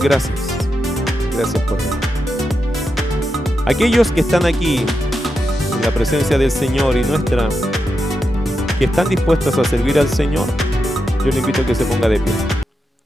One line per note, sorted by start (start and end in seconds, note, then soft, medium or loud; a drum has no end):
0.00 0.10 F2 medium
0.00 1.52 F3 medium
0.00 5.32 A3 medium
0.00 5.32 C4 medium
0.00 0.07 C4 medium
0.00 1.53 A4 medium
0.00 closed hi-hat medium
0.00 high woodblock medium
0.12 1.46 G4 loud
0.12 0.19 G4 loud
0.12 kick loud
0.12 clap loud
0.12 closed hi-hat medium
0.25 0.34 F1 medium
0.25 0.31 C4 medium
0.25 kick medium
0.25 closed hi-hat soft
0.36 0.43 C4 medium
0.36 open hi-hat medium
0.49 0.58 F1 medium
0.49 0.55 F4 loud
0.49 closed hi-hat medium
0.60 0.67 C4 medium
0.60 kick loud
0.60 closed hi-hat medium
0.72 0.79 C4 medium
0.84 0.94 F2 medium
0.84 0.90 D4 medium
0.84 open hi-hat loud
0.96 1.05 C2 medium
0.96 1.02 C4 medium
0.96 closed hi-hat medium
1.08 1.14 C4 medium
1.08 kick loud
1.08 clap loud
1.08 closed hi-hat medium
1.20 1.29 A1 medium
1.20 1.26 G4 loud
1.20 closed hi-hat soft
1.31 1.38 C4 medium
1.31 open hi-hat medium
1.44 1.53 A1 medium
1.44 1.50 C4 medium
1.44 closed hi-hat medium
1.44 high woodblock medium
1.55 12.63 D3 medium
1.55 12.63 F#4 medium
1.55 1.62 A4 loud
1.55 2.18 D5 loud
1.55 kick loud
1.55 closed hi-hat medium
1.68 1.74 D4 medium
1.68 closed hi-hat soft
1.68 high woodblock medium
1.79 1.89 D2 medium
1.79 1.86 B4 loud
1.79 open hi-hat loud
1.91 2.00 D1 medium
1.91 1.98 D4 medium
1.91 closed hi-hat medium
1.91 high woodblock medium
2.03 2.10 A4 medium
2.03 kick loud
2.03 clap loud
2.03 closed hi-hat medium
2.15 2.24 D2 medium
2.15 2.21 D4 medium
2.15 closed hi-hat soft
2.27 2.33 D4 medium
2.27 2.89 B4 loud
2.27 open hi-hat medium
2.39 2.48 D2 medium
2.39 2.45 F#4 loud
2.39 closed hi-hat medium
2.51 2.57 D4 medium
2.51 kick loud
2.51 closed hi-hat medium
2.63 2.69 D4 medium
2.74 2.84 D2 loud
2.74 2.81 E4 loud
2.74 open hi-hat loud
2.87 2.96 D2 medium
2.87 2.93 D4 medium
2.87 kick medium
2.87 closed hi-hat medium
2.98 3.05 D4 medium
2.98 3.84 A4 loud
2.98 kick loud
2.98 clap loud
2.98 closed hi-hat medium
3.10 3.20 D2 medium
3.10 3.17 A4 medium
3.10 closed hi-hat soft
3.22 3.29 D4 medium
3.22 open hi-hat medium
3.34 3.43 D2 medium
3.34 3.40 D4 medium
3.34 closed hi-hat medium
3.34 high woodblock medium
3.46 3.52 A4 loud
3.46 kick loud
3.46 closed hi-hat medium
3.58 3.64 D4 medium
3.58 closed hi-hat soft
3.58 high woodblock medium
3.70 3.79 D2 loud
3.70 3.76 B4 medium
3.70 open hi-hat loud
3.82 3.91 D1 medium
3.82 3.88 D4 medium
3.82 closed hi-hat medium
3.82 high woodblock medium
3.93 5.27 F#4 loud
3.93 4.00 A4 loud
3.93 kick loud
3.93 clap loud
3.93 closed hi-hat medium
4.06 4.15 D2 medium
4.06 4.12 D4 medium
4.06 kick medium
4.06 clap soft
4.06 closed hi-hat soft
4.17 4.24 D4 medium
4.17 open hi-hat medium
4.29 4.39 D2 medium
4.29 4.36 F#4 loud
4.29 closed hi-hat medium
4.41 4.48 D4 medium
4.41 kick loud
4.41 snare medium
4.41 closed hi-hat medium
4.53 4.59 D4 medium
4.53 snare medium
4.53 closed hi-hat soft
4.65 4.74 D1 medium
4.65 4.71 B4 medium
4.65 open hi-hat loud
4.77 4.86 C2 medium
4.77 4.83 D4 medium
4.77 snare medium
4.77 closed hi-hat medium
4.88 4.95 D4 medium
4.88 kick loud
4.88 snare medium
4.88 clap loud
4.88 closed hi-hat medium
5.01 5.10 D2 medium
5.01 5.07 D5 medium
5.01 closed hi-hat soft
5.12 5.19 D4 medium
5.12 snare loud
5.12 open hi-hat medium
5.25 5.34 D2 medium
5.25 5.31 D4 medium
5.25 snare medium
5.25 closed hi-hat medium
5.25 high woodblock medium
5.36 5.46 G2 medium
5.36 5.46 G3 medium
5.36 12.63 G3 medium
5.36 12.63 B3 medium
5.36 5.46 D4 medium
5.36 5.43 F#4 loud
5.36 5.46 F#4 medium
5.36 5.46 B4 medium
5.36 6.09 D5 loud
5.36 kick loud
5.36 closed hi-hat medium
5.36 crash medium
5.48 5.57 G2 medium
5.48 5.55 G3 medium
5.48 5.57 G3 medium
5.48 5.57 D4 medium
5.48 5.57 F#4 medium
5.48 5.57 B4 loud
5.48 closed hi-hat soft
5.48 high woodblock medium
5.59 5.70 G1 loud
5.59 5.67 G4 medium
5.59 open hi-hat loud
5.59 high conga medium
5.72 5.93 G2 medium
5.72 5.81 G2 medium
5.72 5.93 G3 medium
5.72 5.79 G3 medium
5.72 5.93 D4 medium
5.72 5.93 F#4 medium
5.72 5.93 D5 medium
5.72 closed hi-hat medium
5.72 high woodblock medium
5.84 5.90 F#4 medium
5.84 kick loud
5.84 clap loud
5.84 closed hi-hat medium
5.96 6.05 G1 medium
5.96 6.05 G2 loud
5.96 6.02 G3 medium
5.96 6.05 G3 medium
5.96 6.05 D4 medium
5.96 6.05 F#4 medium
5.96 6.05 B4 loud
5.96 closed hi-hat soft
6.07 6.29 G2 medium
6.07 6.29 G3 medium
6.07 6.14 G3 medium
6.07 6.29 D4 medium
6.07 6.29 F#4 medium
6.07 6.70 B4 loud
6.07 6.29 B4 loud
6.07 open hi-hat medium
6.07 high conga medium
6.20 6.29 G1 medium
6.20 6.26 E4 loud
6.20 closed hi-hat medium
6.20 low conga medium
6.31 6.41 G2 medium
6.31 6.38 G3 medium
6.31 6.41 G3 medium
6.31 6.41 D4 medium
6.31 6.41 F#4 medium
6.31 6.41 B4 medium
6.31 kick loud
6.31 closed hi-hat medium
6.43 6.52 G2 medium
6.43 6.52 G3 medium
6.43 6.50 G3 medium
6.43 6.52 D4 medium
6.43 6.52 F#4 medium
6.43 6.52 A4 medium
6.43 high conga medium
6.55 6.65 G1 medium
6.55 6.62 B3 loud
6.55 open hi-hat loud
6.68 6.77 G1 medium
6.68 6.76 G2 loud
6.68 6.76 G3 medium
6.68 6.74 G3 medium
6.68 6.76 D4 medium
6.68 6.76 F#4 medium
6.68 6.76 B4 loud
6.68 kick medium
6.68 closed hi-hat medium
6.79 6.86 G3 medium
6.79 7.76 B4 loud
6.79 kick loud
6.79 clap loud
6.79 closed hi-hat medium
6.91 7.00 G1 medium
6.91 7.00 G2 medium
6.91 7.00 G3 medium
6.91 7.00 D4 medium
6.91 7.00 F#4 medium
6.91 6.98 F#4 medium
6.91 7.00 B4 medium
6.91 closed hi-hat soft
6.91 low conga medium
7.03 7.12 G2 medium
7.03 7.09 G3 medium
7.03 7.12 G3 medium
7.03 7.12 D4 medium
7.03 7.12 F#4 medium
7.03 7.12 A4 medium
7.03 open hi-hat medium
7.15 7.24 G1 medium
7.15 7.21 G3 medium
7.15 closed hi-hat medium
7.15 high woodblock medium
7.27 7.36 G2 medium
7.27 7.36 G3 medium
7.27 7.36 D4 medium
7.27 7.36 F#4 medium
7.27 7.33 G4 loud
7.27 7.36 B4 medium
7.27 kick loud
7.27 closed hi-hat medium
7.39 7.47 G2 medium
7.39 7.45 G3 medium
7.39 7.47 G3 medium
7.39 7.47 D4 medium
7.39 7.47 F#4 medium
7.39 7.47 B4 medium
7.39 closed hi-hat soft
7.39 high woodblock medium
7.50 7.60 G1 medium
7.50 7.57 A4 medium
7.50 open hi-hat loud
7.50 high conga medium
7.63 7.72 G2 medium
7.63 7.84 G2 medium
7.63 7.84 G3 medium
7.63 7.69 G3 medium
7.63 7.84 D4 medium
7.63 7.84 F#4 medium
7.63 7.84 D5 medium
7.63 closed hi-hat medium
7.63 high woodblock medium
7.74 7.81 G4 medium
7.74 9.08 A4 loud
7.74 kick loud
7.74 clap loud
7.74 closed hi-hat medium
7.87 7.96 G1 medium
7.87 7.95 G2 medium
7.87 7.93 G3 medium
7.87 7.95 G3 medium
7.87 7.95 D4 medium
7.87 7.95 F#4 medium
7.87 7.95 B4 loud
7.87 kick medium
7.87 closed hi-hat soft
7.98 8.19 G2 medium
7.98 8.05 G3 medium
7.98 8.19 G3 medium
7.98 8.19 D4 medium
7.98 8.19 F#4 medium
7.98 8.19 B4 loud
7.98 open hi-hat loud
7.98 high conga medium
8.10 8.20 G1 medium
8.10 8.17 F#4 loud
8.10 closed hi-hat medium
8.22 8.31 G2 medium
8.22 8.28 G3 medium
8.22 8.31 G3 medium
8.22 8.31 D4 medium
8.22 8.31 F#4 medium
8.22 8.31 B4 medium
8.22 kick loud
8.22 closed hi-hat medium
8.34 8.43 G2 medium
8.34 8.40 G3 medium
8.34 8.43 G3 medium
8.34 8.43 D4 medium
8.34 8.43 F#4 medium
8.34 8.43 A4 medium
8.34 high conga medium
8.46 8.55 G2 loud
8.46 8.52 D4 medium
8.46 open hi-hat loud
8.46 low conga loud
8.58 8.67 D1 medium
8.58 8.66 G2 loud
8.58 8.64 G3 medium
8.58 8.66 G3 medium
8.58 8.66 D4 medium
8.58 8.66 F#4 medium
8.58 8.66 B4 loud
8.58 closed hi-hat medium
8.69 8.76 G3 medium
8.69 kick loud
8.69 clap loud
8.69 closed hi-hat medium
8.81 8.91 B1 medium
8.81 8.90 G2 medium
8.81 8.90 G3 medium
8.81 8.90 D4 medium
8.81 8.90 F#4 medium
8.81 8.88 G4 medium
8.81 8.90 B4 medium
8.81 closed hi-hat soft
8.81 low conga medium
8.93 9.02 G2 medium
8.93 9.00 G3 medium
8.93 9.02 G3 medium
8.93 9.02 D4 medium
8.93 9.02 F#4 medium
8.93 9.02 A4 loud
8.93 open hi-hat medium
9.06 9.15 B1 medium
9.06 9.12 G3 medium
9.06 closed hi-hat medium
9.06 high woodblock medium
9.17 9.27 G2 medium
9.17 9.27 G3 medium
9.17 9.27 D4 medium
9.17 9.24 F#4 loud
9.17 9.27 F#4 medium
9.17 9.79 B4 loud
9.17 9.27 B4 loud
9.17 kick loud
9.17 closed hi-hat medium
9.29 9.38 G2 medium
9.29 9.36 G3 medium
9.29 9.38 G3 medium
9.29 9.38 D4 medium
9.29 9.38 F#4 medium
9.29 9.38 B4 medium
9.29 closed hi-hat soft
9.29 high woodblock medium
9.40 9.51 G1 medium
9.40 9.48 G4 loud
9.40 open hi-hat loud
9.40 high conga medium
9.53 9.62 G2 medium
9.53 9.74 G2 medium
9.53 9.59 G3 medium
9.53 9.74 G3 medium
9.53 9.74 D4 medium
9.53 9.74 F#4 medium
9.53 9.74 D5 medium
9.53 closed hi-hat medium
9.53 high woodblock medium
9.65 9.71 F#4 loud
9.65 kick loud
9.65 clap loud
9.65 closed hi-hat medium
9.77 9.86 G1 medium
9.77 9.85 G2 medium
9.77 9.83 G3 medium
9.77 9.85 G3 medium
9.77 9.85 D4 medium
9.77 9.85 F#4 medium
9.77 9.85 B4 loud
9.77 closed hi-hat soft
9.89 10.10 G2 medium
9.89 9.95 G3 medium
9.89 10.10 G3 medium
9.89 10.10 D4 medium
9.89 10.10 F#4 medium
9.89 10.51 A4 loud
9.89 10.10 B4 loud
9.89 open hi-hat medium
9.89 high conga medium
10.01 10.10 G1 medium
10.01 10.07 E4 medium
10.01 closed hi-hat medium
10.01 low conga medium
10.12 10.22 G2 medium
10.12 10.19 G3 medium
10.12 10.22 G3 medium
10.12 10.22 D4 medium
10.12 10.22 F#4 medium
10.12 10.22 B4 medium
10.12 kick loud
10.12 closed hi-hat medium
10.24 10.33 G2 medium
10.24 10.33 G3 medium
10.24 10.31 G3 medium
10.24 10.33 D4 medium
10.24 10.33 F#4 medium
10.24 10.33 A4 medium
10.24 high conga medium
10.36 10.46 G1 medium
10.36 10.43 B3 loud
10.36 open hi-hat loud
10.48 10.58 G1 medium
10.48 10.57 G2 medium
10.48 10.55 G3 medium
10.48 10.57 G3 medium
10.48 10.57 D4 medium
10.48 10.57 F#4 loud
10.48 10.57 B4 loud
10.48 kick medium
10.48 closed hi-hat medium
10.60 10.67 G3 medium
10.60 11.57 F#4 loud
10.60 kick loud
10.60 clap loud
10.60 closed hi-hat medium
10.72 10.81 G1 medium
10.72 10.81 G2 medium
10.72 10.81 G3 medium
10.72 10.81 D4 medium
10.72 10.78 F#4 medium
10.72 10.81 F#4 medium
10.72 10.81 B4 medium
10.72 closed hi-hat soft
10.72 low conga medium
10.84 10.93 G2 medium
10.84 10.90 G3 medium
10.84 10.93 G3 medium
10.84 10.93 D4 medium
10.84 10.93 F#4 medium
10.84 10.93 A4 medium
10.84 open hi-hat loud
10.96 11.05 G1 medium
10.96 11.02 G3 medium
10.96 closed hi-hat medium
10.96 high woodblock medium
11.08 11.17 G2 medium
11.08 11.17 G3 medium
11.08 11.17 D4 medium
11.08 11.17 F#4 medium
11.08 11.14 G4 loud
11.08 11.17 B4 medium
11.08 kick loud
11.08 closed hi-hat medium
11.20 11.28 G2 medium
11.20 11.26 G3 medium
11.20 11.28 G3 medium
11.20 11.28 D4 medium
11.20 11.28 F#4 medium
11.20 11.28 B4 loud
11.20 closed hi-hat soft
11.20 high woodblock medium
11.31 11.41 G1 loud
11.31 11.38 A4 medium
11.31 open hi-hat loud
11.31 high conga medium
11.44 11.65 G2 medium
11.44 11.53 G2 medium
11.44 11.50 G3 medium
11.44 11.65 G3 medium
11.44 11.65 D4 medium
11.44 11.65 F#4 medium
11.44 11.65 D5 medium
11.44 closed hi-hat medium
11.44 high woodblock medium
11.55 12.63 E4 loud
11.55 11.62 G4 medium
11.55 kick loud
11.55 clap loud
11.55 closed hi-hat medium
11.68 11.77 G1 medium
11.68 11.76 G2 medium
11.68 11.74 G3 medium
11.68 11.76 G3 medium
11.68 11.76 D4 medium
11.68 11.76 F#4 medium
11.68 11.76 B4 loud
11.68 kick medium
11.68 closed hi-hat soft
11.79 12.00 G2 medium
11.79 11.86 G3 medium
11.79 12.00 G3 medium
11.79 12.00 D4 medium
11.79 12.00 F#4 medium
11.79 12.00 B4 loud
11.79 open hi-hat loud
11.79 high conga medium
11.91 12.01 G1 medium
11.91 11.98 F#4 loud
11.91 closed hi-hat medium
12.03 12.12 G3 medium
12.03 12.10 G3 medium
12.03 12.12 D4 medium
12.03 12.12 F#4 medium
12.03 12.12 B4 medium
12.03 kick loud
12.03 closed hi-hat medium
12.15 12.24 G2 medium
12.15 12.24 G3 medium
12.15 12.21 G3 medium
12.15 12.24 D4 medium
12.15 12.24 F#4 medium
12.15 12.24 A4 medium
12.15 closed hi-hat soft
12.15 high conga medium
12.26 12.36 G2 medium
12.26 12.48 G2 medium
12.26 12.48 G3 medium
12.26 12.48 D4 medium
12.26 12.33 E4 medium
12.26 12.48 F#4 medium
12.26 12.48 D5 loud
12.26 open hi-hat loud
12.26 low conga medium
12.39 12.48 D1 medium
12.39 12.45 G3 medium
12.39 closed hi-hat medium
12.51 12.63 G2 loud
12.51 12.63 G3 medium
12.51 12.57 G3 medium
12.51 12.63 D4 medium
12.51 12.63 F#4 medium
12.51 12.63 A4 loud
12.51 kick loud
12.51 clap loud
12.51 closed hi-hat medium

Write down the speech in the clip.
gracias. Gracias por ello. Aquellos que están aquí en la presencia del Señor y nuestra, que están dispuestos a servir al Señor, yo le invito a que se ponga de pie.